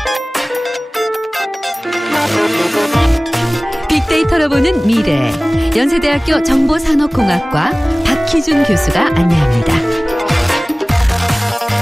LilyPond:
\new Staff \with { instrumentName = "Grand piano" } { \time 4/4 \key c \major \tempo 4 = 68 << { c''8 b'8 a'8 g'8 f'8 e'8 d'16 e'8 f'16 | g'8 a'8 b'8 d'8 e'8 f'8 e'4 | g''8 fis''8 e''8 d''8 c''8 b'8 a'16 b'8 c''16 | } \\ { r1 | r1 | b16 c'16 d'16 e'16 fis'8 g'16 fis'16 e'16 g'16 fis'16 e'4~ e'16 | } >> }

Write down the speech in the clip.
빅데이터로 보는 미래. 연세대학교 정보산업공학과 박희준 교수가 안내합니다.